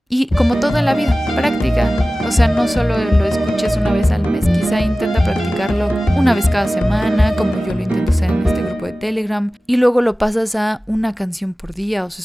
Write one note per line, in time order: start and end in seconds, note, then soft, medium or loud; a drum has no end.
0.31 0.44 D#2 medium
0.31 0.53 D5 medium
0.31 davul low medium
0.43 davul high soft
0.52 0.65 G3 medium
0.52 0.65 A#3 medium
0.52 0.66 D#4 soft
0.52 0.66 G4 medium
0.52 0.66 D#5 medium
0.52 davul high soft
0.65 0.83 F5 medium
0.69 0.83 A#1 medium
0.69 davul high medium
0.81 0.96 D#5 medium
0.90 1.03 G3 medium
0.90 1.04 A#3 medium
0.90 1.04 D#4 soft
0.90 1.04 G4 medium
0.90 davul high medium
0.95 1.13 F5 medium
0.99 davul high soft
1.08 1.40 D#2 medium
1.08 1.31 G5 loud
1.08 davul low medium
1.26 1.39 G3 soft
1.26 1.40 A#3 soft
1.26 1.40 D#4 soft
1.26 1.40 G4 medium
1.26 1.61 F5 medium
1.26 davul high medium
1.36 davul high soft
1.43 1.56 G3 medium
1.43 1.56 A#3 medium
1.43 1.57 D#4 soft
1.43 1.57 G4 medium
1.43 davul high medium
1.60 1.84 A#1 medium
1.60 1.86 D#5 medium
1.60 davul high medium
1.72 davul high soft
1.82 1.94 G3 medium
1.82 1.94 A#3 medium
1.82 1.95 D#4 medium
1.82 1.95 G4 medium
1.82 2.02 F5 medium
1.82 davul high medium
1.98 2.22 D#2 medium
1.98 2.24 G5 medium
1.98 davul high medium
1.98 davul low medium
2.10 davul high soft
2.20 2.33 G3 medium
2.20 2.33 A#3 soft
2.20 2.33 D#4 soft
2.20 2.33 G4 medium
2.20 2.42 F5 medium
2.20 davul high medium
2.37 2.50 D#2 loud
2.37 2.63 D#5 medium
2.37 davul low medium
2.47 davul high soft
2.57 2.71 G3 soft
2.57 2.71 A#3 soft
2.57 2.71 D#4 soft
2.57 2.72 G4 medium
2.57 davul high medium
2.62 2.81 D5 medium
2.75 2.88 A#1 medium
2.75 davul high soft
2.80 4.27 D#5 medium
2.95 3.09 G3 medium
2.95 3.09 A#3 soft
2.95 3.09 D#4 soft
2.95 3.10 G4 medium
2.95 davul high medium
3.04 davul high soft
3.12 3.45 D#2 medium
3.12 davul low medium
3.31 3.44 G3 medium
3.31 3.44 A#3 medium
3.31 3.45 D#4 medium
3.31 3.45 G4 medium
3.31 davul high medium
3.40 davul high soft
3.48 3.61 G3 medium
3.48 3.61 A#3 medium
3.48 3.61 D#4 medium
3.48 3.61 G4 medium
3.48 davul high medium
3.65 3.89 A#1 medium
3.65 davul high medium
3.76 davul high soft
3.85 3.98 G3 medium
3.85 3.99 A#3 medium
3.85 3.99 D#4 medium
3.85 3.99 G4 medium
3.85 davul high medium
4.03 4.26 D#2 medium
4.03 davul high medium
4.03 davul low medium
4.14 davul high soft
4.24 4.37 G3 medium
4.24 4.37 A#3 medium
4.24 4.37 D#4 medium
4.24 4.38 G4 medium
4.24 davul high medium
4.42 4.55 F2 loud
4.42 4.68 D5 medium
4.42 davul low medium
4.52 davul high soft
4.61 4.74 G#3 medium
4.61 4.74 C4 soft
4.61 4.75 F4 soft
4.61 4.75 G#4 medium
4.61 davul high medium
4.66 5.05 D#5 medium
4.79 4.92 C2 medium
4.79 davul high soft
4.99 5.12 G#3 medium
4.99 5.13 C4 soft
4.99 5.13 F4 medium
4.99 5.13 G#4 medium
5.03 5.21 F5 medium
5.09 davul high soft
5.17 5.49 F2 medium
5.17 5.41 G5 medium
5.17 davul low medium
5.34 5.47 G#3 medium
5.34 5.47 C4 soft
5.34 5.48 F4 medium
5.34 5.48 G#4 soft
5.34 davul high medium
5.39 5.73 F5 medium
5.44 davul high soft
5.51 5.64 G#3 soft
5.51 5.64 C4 soft
5.51 5.64 F4 soft
5.51 5.65 G#4 medium
5.51 davul high medium
5.69 5.92 C2 medium
5.69 5.97 D#5 medium
5.69 davul high medium
5.80 davul high soft
5.90 6.02 G#3 medium
5.90 6.02 C4 medium
5.90 6.03 F4 medium
5.90 6.03 G#4 medium
5.90 davul high soft
5.97 6.09 F5 medium
6.07 6.29 F2 medium
6.07 6.28 G5 medium
6.07 davul high medium
6.07 davul low soft
6.17 davul high soft
6.26 6.39 G#3 medium
6.26 6.39 C4 medium
6.26 6.39 F4 soft
6.26 6.40 G#4 medium
6.26 davul high medium
6.31 6.49 F5 medium
6.44 6.56 D#2 loud
6.44 8.09 D#5 medium
6.44 davul low medium
6.54 davul high soft
6.64 6.77 G3 soft
6.64 6.77 A#3 soft
6.64 6.77 D#4 soft
6.64 6.77 G4 medium
6.64 davul high soft
6.73 davul high soft
6.81 6.93 A#1 medium
6.81 davul high medium
6.92 davul high soft
7.01 7.14 G3 medium
7.01 7.14 A#3 medium
7.01 7.14 D#4 medium
7.01 7.15 G4 medium
7.01 davul high medium
7.11 davul high soft
7.19 7.49 D#2 medium
7.19 davul low medium
7.29 davul high soft
7.36 7.49 G3 medium
7.36 7.49 A#3 medium
7.36 7.50 D#4 medium
7.36 7.50 G4 medium
7.36 davul high soft
7.45 davul high soft
7.52 7.65 G3 soft
7.52 7.65 A#3 medium
7.52 7.66 D#4 medium
7.52 7.66 G4 medium
7.52 davul high medium
7.62 davul high soft
7.70 7.92 A#1 medium
7.70 davul high medium
7.81 davul high soft
7.89 8.03 G3 medium
7.89 8.03 A#3 medium
7.89 8.03 D#4 medium
7.89 8.03 G4 medium
7.89 davul high medium
8.00 davul high soft
8.08 8.30 D#2 medium
8.08 davul high medium
8.18 davul high soft
8.28 8.41 G3 medium
8.28 8.41 A#3 medium
8.28 8.41 D#4 medium
8.28 8.41 G4 medium
8.28 davul high medium
8.37 davul high soft
8.45 8.64 D#2 medium
8.45 8.65 G3 medium
8.45 8.65 A#3 medium
8.45 8.65 D#4 medium
8.45 8.65 G4 medium
8.45 8.65 D#5 medium
8.45 davul low medium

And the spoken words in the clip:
Y como todo en la vida, práctica, o sea, no solo lo escuches una vez al mes, quizá intenta practicarlo una vez cada semana, como yo lo intento hacer en este grupo de Telegram, y luego lo pasas a una canción por día, o sea,